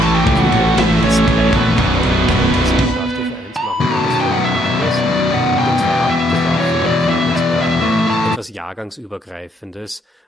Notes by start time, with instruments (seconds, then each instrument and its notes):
Already playing: fingered electric bass A1, string section A3 E4 B4 C#5
0.00 distorted electric guitar A2 E3 A3, lead electric guitar A4 A5, ride
0.15 lead electric guitar G4 G5
0.25 fingered electric bass C#2, distorted electric guitar A2 E3 A3, kick, ride
0.40 lead electric guitar F#4 F#5
0.50 fingered electric bass A1, distorted electric guitar A2 E3 A3, ride
0.75 fingered electric bass A1, distorted electric guitar A2 E3 A3, lead electric guitar E5, snare, ride
0.79 lead electric guitar E4
1.00 fingered electric bass A1, distorted electric guitar A2 E3 A3, lead electric guitar C#5, ride
1.05 lead electric guitar C#4
1.27 fingered electric bass A1, distorted electric guitar A2 E3 A3, kick, ride
1.52 fingered electric bass A#1, distorted electric guitar A2 E3 A3, lead electric guitar B3 B4, kick, ride
1.77 fingered electric bass B0, distorted electric guitar B1 F#2 B2, string section B3 F#4 D5, kick, ride
2.03 fingered electric bass B0, distorted electric guitar B1 F#2 B2, ride
2.28 fingered electric bass B0, distorted electric guitar B1 F#2 B2, kick, ride
2.54 fingered electric bass B0, distorted electric guitar B1 F#2 B2, ride
2.78 kick, crash
3.56 lead electric guitar B5
3.80 distorted electric guitar B1 F#2 B2
4.05 distorted electric guitar B1 F#2 B2
4.09 lead electric guitar A5
4.21 lead electric guitar G5
4.31 distorted electric guitar B1 F#2 B2, lead electric guitar F#5
4.44 lead electric guitar E5
4.56 distorted electric guitar B1 F#2 B2
4.81 distorted electric guitar B1 F#2 B2, lead electric guitar D5
5.06 distorted electric guitar B1 F#2 B2
5.31 distorted electric guitar B1 F#2 B2, lead electric guitar F#5
5.57 distorted electric guitar B1 F#2 B2, lead electric guitar G5
5.81 distorted electric guitar E2 B2 E3
6.07 distorted electric guitar E2 B2 E3, lead electric guitar E5
6.33 distorted electric guitar E2 B2 E3
6.57 distorted electric guitar E2 B2 E3, lead electric guitar C#5
6.82 distorted electric guitar E2 B2 E3, lead electric guitar D5
7.07 distorted electric guitar E2 B2 E3, lead electric guitar E5
7.32 distorted electric guitar E2 B2 E3, lead electric guitar D5
7.56 distorted electric guitar E2 B2 E3
7.61 lead electric guitar E5
7.80 distorted electric guitar A2 E3 A3
8.07 distorted electric guitar A2 E3 A3, lead electric guitar A5
8.31 distorted electric guitar A2 E3 A3